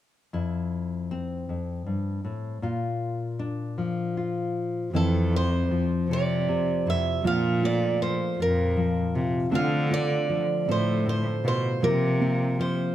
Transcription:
0.33 1.48 F2 medium
0.33 2.59 E4 soft
1.11 2.59 C4 soft
1.49 1.86 F2 soft
1.86 2.24 G2 soft
2.25 2.62 A2 soft
2.62 4.89 A#2 medium
2.62 4.16 F4 soft
3.39 4.89 D4 soft
3.78 5.70 F3 soft
4.17 4.90 F4 soft
4.93 5.81 F2 medium
4.93 7.24 F2 medium
4.93 5.33 E3 medium
4.93 7.20 C4 soft
4.93 7.25 C4 medium
4.93 5.32 E4 medium
4.93 5.35 A4 medium
5.33 6.86 E4 soft
5.33 6.13 C5 medium
5.71 8.01 F3 medium
6.10 6.68 C3 medium
6.10 7.27 A4 medium
6.10 6.89 D5 medium
6.48 7.24 C3 medium
6.86 7.01 F2 medium
6.86 7.20 E4 soft
6.86 7.24 E5 medium
7.24 9.48 A#2 medium
7.24 8.11 A#2 medium
7.24 9.53 F3 medium
7.24 9.48 D4 soft
7.24 9.51 F4 medium
7.24 7.63 F4 soft
7.24 7.65 F5 medium
7.62 8.38 A3 soft
7.62 8.40 F4 soft
7.62 7.99 D5 medium
8.01 8.76 F3 medium
8.01 8.40 C5 medium
8.38 8.96 F2 medium
8.38 9.15 F4 soft
8.38 9.22 A#4 medium
8.77 9.51 F3 medium
9.15 9.29 C3 medium
9.15 9.53 F4 medium
9.51 11.77 D3 medium
9.51 10.39 D3 medium
9.51 9.89 A3 medium
9.51 11.83 C4 medium
9.51 11.82 F4 medium
9.51 9.90 F4 medium
9.51 10.68 A4 medium
9.51 9.90 F5 medium
9.90 10.66 A3 soft
9.90 11.44 F4 medium
9.90 10.71 D5 medium
10.29 12.58 F3 medium
10.68 11.26 A2 medium
10.68 11.90 A3 medium
10.68 11.78 A4 medium
10.68 11.08 C5 medium
11.06 11.78 A2 medium
11.06 11.47 C5 medium
11.45 11.59 B2 medium
11.45 11.78 F4 soft
11.45 11.85 C5 medium
11.82 12.59 C3 medium
11.82 12.70 C3 medium
11.82 12.94 F3 medium
11.82 12.94 A#3 medium
11.82 12.20 F4 medium
11.82 12.94 G4 medium
11.82 12.56 A#4 medium
12.21 12.94 A#3 soft
12.21 12.93 F4 soft
12.59 12.94 F3 medium
12.59 12.94 C5 medium

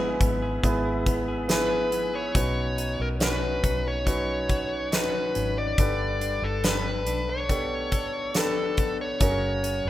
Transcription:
0.00 0.17 G#1 medium
0.00 0.18 G#2 medium
0.00 0.17 G#3 medium
0.00 0.63 G#3 medium
0.00 0.21 B3 medium
0.00 0.64 B3 medium
0.00 0.64 E4 medium
0.00 0.84 E4 medium
0.00 0.41 G#4 medium
0.00 0.64 G#4 medium
0.00 2.32 G#4 medium
0.00 0.65 B4 medium
0.00 2.32 E5 soft
0.00 2.32 B5 medium
0.21 0.61 G#1 medium
0.21 1.06 B3 medium
0.21 kick medium
0.21 closed hi-hat medium
0.42 1.27 G#4 medium
0.64 2.31 G#1 medium
0.64 2.44 G#3 medium
0.64 1.45 B3 medium
0.64 1.45 E4 medium
0.64 1.46 G#4 medium
0.64 1.46 B4 medium
0.64 kick medium
0.64 closed hi-hat medium
0.85 1.48 E4 medium
1.06 1.91 B3 medium
1.06 kick medium
1.06 closed hi-hat medium
1.28 1.69 G#4 medium
1.49 2.31 B3 medium
1.49 2.31 E4 medium
1.49 2.44 E4 soft
1.49 2.31 G#4 medium
1.49 2.31 B4 medium
1.49 2.17 B4 medium
1.49 snare medium
1.49 closed hi-hat medium
1.71 2.12 G#4 medium
1.91 5.35 B3 soft
1.91 closed hi-hat medium
2.13 2.44 G#4 soft
2.13 3.03 C#5 medium
2.34 2.95 B1 medium
2.34 5.78 B2 medium
2.34 3.17 C#4 medium
2.34 3.17 D#4 soft
2.34 3.17 F#4 soft
2.34 3.17 B4 medium
2.34 kick medium
2.34 closed hi-hat medium
2.78 3.62 D#4 soft
2.78 closed hi-hat soft
3.00 3.60 B1 medium
3.00 3.07 A#4 medium
3.20 4.02 C#4 medium
3.20 4.02 D#4 soft
3.20 4.48 F#4 medium
3.20 4.02 F#4 soft
3.20 4.03 B4 medium
3.20 3.88 B4 medium
3.20 snare medium
3.20 closed hi-hat medium
3.63 5.31 B1 medium
3.63 4.90 D#4 soft
3.63 kick medium
3.63 closed hi-hat medium
3.88 4.97 C#5 medium
4.06 5.78 F#3 medium
4.06 4.88 C#4 medium
4.06 4.88 D#4 soft
4.06 4.88 F#4 soft
4.06 4.89 B4 medium
4.06 kick medium
4.06 closed hi-hat medium
4.49 5.87 F#4 medium
4.49 kick medium
4.49 closed hi-hat medium
4.92 5.74 C#4 medium
4.92 5.86 D#4 soft
4.92 5.74 D#4 soft
4.92 5.74 F#4 medium
4.92 5.74 B4 medium
4.92 5.60 B4 medium
4.92 snare medium
4.92 closed hi-hat medium
5.35 5.76 G#1 medium
5.35 5.87 C#4 soft
5.35 closed hi-hat soft
5.58 6.46 D5 medium
5.78 6.39 G1 medium
5.78 7.03 G2 medium
5.78 7.03 D3 soft
5.78 9.21 G3 medium
5.78 6.60 D4 medium
5.78 6.60 G4 medium
5.78 6.60 A4 medium
5.78 6.61 B4 medium
5.78 kick medium
5.78 closed hi-hat medium
6.21 7.06 D4 soft
6.21 closed hi-hat medium
6.42 7.07 G1 medium
6.42 6.65 A4 medium
6.64 7.45 D4 medium
6.64 7.45 G4 soft
6.64 7.90 A4 medium
6.64 7.46 A4 soft
6.64 7.46 B4 medium
6.64 7.31 B4 medium
6.64 snare medium
6.64 closed hi-hat medium
7.07 9.17 B1 medium
7.07 8.34 D4 soft
7.07 closed hi-hat medium
7.29 8.39 C#5 medium
7.49 8.76 B3 medium
7.49 8.31 D4 medium
7.49 8.31 G4 medium
7.49 8.31 A4 medium
7.49 8.32 C#5 medium
7.49 kick medium
7.49 closed hi-hat medium
7.92 9.29 A4 medium
7.92 kick medium
7.92 closed hi-hat medium
8.34 9.29 D4 soft
8.34 9.17 D4 medium
8.34 9.17 G4 soft
8.34 9.17 A4 medium
8.34 8.96 A4 medium
8.34 9.17 B4 medium
8.34 snare medium
8.34 closed hi-hat medium
8.77 9.29 B3 soft
8.77 kick medium
8.77 closed hi-hat medium
9.01 9.89 C#5 medium
9.20 9.81 F#1 medium
9.20 9.89 F#2 medium
9.20 9.89 C#3 medium
9.20 9.89 C#4 medium
9.20 9.89 F#4 medium
9.20 9.89 G#4 medium
9.20 9.89 A#4 medium
9.20 kick medium
9.20 closed hi-hat medium
9.63 9.89 C#4 soft
9.63 closed hi-hat medium
9.85 9.89 F#1 medium

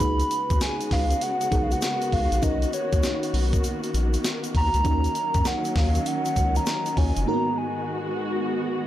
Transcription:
0.00 0.23 C#2 loud
0.00 2.40 C#3 medium
0.00 2.40 G#3 medium
0.00 4.81 B3 medium
0.00 1.48 D#4 medium
0.00 1.48 F#4 medium
0.00 4.81 F#4 medium
0.00 1.49 G#4 medium
0.00 1.49 B4 medium
0.00 0.57 B5 loud
0.00 kick loud
0.00 closed hi-hat medium
0.00 shaker medium
0.20 closed hi-hat medium
0.20 shaker soft
0.31 closed hi-hat medium
0.31 shaker medium
0.50 0.58 D#2 medium
0.50 kick loud
0.50 closed hi-hat medium
0.50 shaker soft
0.61 0.94 G#5 loud
0.61 snare loud
0.61 closed hi-hat medium
0.61 shaker medium
0.81 closed hi-hat medium
0.81 shaker soft
0.91 1.14 C#2 loud
0.91 1.24 F5 medium
0.91 kick loud
0.91 snare medium
0.91 open hi-hat medium
1.10 closed hi-hat medium
1.10 shaker soft
1.21 1.63 F#5 loud
1.21 closed hi-hat medium
1.21 shaker medium
1.41 closed hi-hat soft
1.41 shaker medium
1.51 1.75 B1 medium
1.51 2.41 D#4 medium
1.51 2.42 F#4 soft
1.51 2.43 G#4 soft
1.51 2.43 A#4 medium
1.51 kick loud
1.51 closed hi-hat medium
1.51 shaker medium
1.63 1.74 F5 medium
1.71 2.15 F#5 loud
1.71 closed hi-hat soft
1.71 shaker soft
1.82 snare loud
1.82 closed hi-hat medium
1.82 shaker medium
2.01 closed hi-hat medium
2.01 shaker soft
2.12 2.27 C#2 loud
2.12 2.45 F5 medium
2.12 kick medium
2.12 open hi-hat medium
2.32 2.40 A#1 loud
2.32 closed hi-hat medium
2.32 shaker soft
2.42 2.66 B1 loud
2.42 8.86 D#3 medium
2.42 7.24 A#3 medium
2.42 4.80 C#4 medium
2.42 4.81 D#4 medium
2.42 4.81 F#4 medium
2.42 4.82 A#4 medium
2.42 2.75 D#5 medium
2.42 kick loud
2.42 closed hi-hat medium
2.42 shaker medium
2.62 closed hi-hat medium
2.62 shaker soft
2.73 3.34 C#5 medium
2.73 closed hi-hat medium
2.73 shaker medium
2.93 3.01 D#2 medium
2.93 kick loud
2.93 closed hi-hat medium
2.93 shaker soft
3.03 snare loud
3.03 closed hi-hat medium
3.03 shaker medium
3.23 closed hi-hat medium
3.23 shaker medium
3.34 3.56 B1 medium
3.34 open hi-hat medium
3.53 kick loud
3.53 closed hi-hat medium
3.53 shaker soft
3.64 closed hi-hat medium
3.64 shaker medium
3.83 closed hi-hat medium
3.83 shaker medium
3.94 4.17 A#1 medium
3.94 closed hi-hat medium
3.94 shaker soft
4.14 closed hi-hat soft
4.14 shaker soft
4.24 snare loud
4.24 closed hi-hat medium
4.24 shaker medium
4.44 closed hi-hat medium
4.44 shaker soft
4.55 4.69 D#2 medium
4.55 5.48 A#5 loud
4.55 kick medium
4.55 open hi-hat medium
4.74 4.82 C#2 loud
4.74 closed hi-hat medium
4.74 shaker soft
4.84 5.08 D#2 loud
4.84 7.25 F#3 medium
4.84 6.93 C#4 medium
4.84 7.25 C#4 medium
4.84 6.93 D#4 medium
4.84 6.93 F#4 medium
4.84 6.94 A#4 medium
4.84 kick loud
4.84 closed hi-hat medium
4.84 shaker medium
5.04 closed hi-hat soft
5.04 shaker soft
5.15 closed hi-hat medium
5.15 shaker medium
5.34 5.43 F#2 medium
5.34 kick loud
5.34 closed hi-hat medium
5.34 shaker soft
5.45 5.79 F#5 loud
5.45 snare loud
5.45 closed hi-hat medium
5.45 shaker medium
5.65 closed hi-hat medium
5.65 shaker soft
5.76 5.99 D#2 loud
5.76 6.09 F5 loud
5.76 kick loud
5.76 snare medium
5.76 open hi-hat medium
5.95 closed hi-hat medium
5.95 shaker soft
6.06 6.58 F#5 loud
6.06 closed hi-hat medium
6.06 shaker medium
6.25 closed hi-hat soft
6.25 shaker medium
6.36 6.59 C#2 loud
6.36 kick medium
6.36 closed hi-hat medium
6.36 shaker soft
6.56 6.99 A#5 loud
6.56 closed hi-hat soft
6.56 shaker medium
6.66 snare loud
6.66 closed hi-hat medium
6.66 shaker medium
6.86 closed hi-hat medium
6.86 shaker soft
6.97 7.12 D#2 medium
6.97 7.27 C#4 soft
6.97 7.27 F4 soft
6.97 7.27 F#4 soft
6.97 7.28 C#5 medium
6.97 7.27 G#5 loud
6.97 kick medium
6.97 open hi-hat medium
7.16 7.25 F#1 medium
7.16 closed hi-hat medium
7.16 shaker soft
7.26 8.86 G#2 medium
7.26 8.86 G#3 medium
7.26 7.36 A#3 medium
7.26 8.86 B3 medium
7.26 8.86 D#4 medium
7.26 8.86 F#4 loud
7.26 8.86 F#4 medium
7.26 8.86 A#4 medium
7.26 7.59 A#5 loud
7.33 8.86 B3 medium
7.58 8.18 G#5 medium

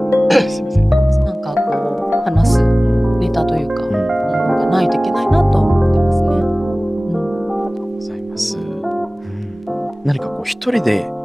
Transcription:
0.00 2.42 G#3 medium
0.00 2.44 D#4 medium
0.00 2.45 F4 medium
0.00 0.13 G#4 medium
0.00 2.48 C5 medium
0.00 2.47 G5 medium
0.12 0.93 C5 medium
0.75 0.88 G#1 medium
0.90 1.23 C2 medium
0.90 1.51 D#5 medium
1.57 1.63 F5 loud
1.72 2.12 G5 loud
2.12 4.87 F5 medium
2.35 2.48 G#1 medium
2.43 4.42 A#3 medium
2.43 4.44 C#4 medium
2.50 4.71 A#1 loud
2.50 4.45 F4 medium
2.50 4.47 G#4 medium
2.55 3.69 C5 medium
3.70 3.93 C5 medium
3.94 4.08 D#5 medium
4.09 4.32 F5 medium
4.34 4.48 F5 medium
4.46 5.68 A#3 medium
4.46 5.68 C#4 soft
4.46 5.68 F4 medium
4.46 4.86 G5 medium
4.51 5.70 G#4 soft
4.51 5.71 C5 medium
4.89 5.12 G#5 medium
5.14 5.66 C6 medium
5.31 5.63 G1 medium
5.57 8.55 G#3 medium
5.63 8.61 D#4 medium
5.69 8.68 F1 medium
5.69 8.67 F4 medium
5.75 8.73 G4 medium
5.82 8.79 C5 medium

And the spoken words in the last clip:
すいません。なんかこう話すネタというかう、んものがないといけないなとは思ってますね。うんございます。何かこう一人で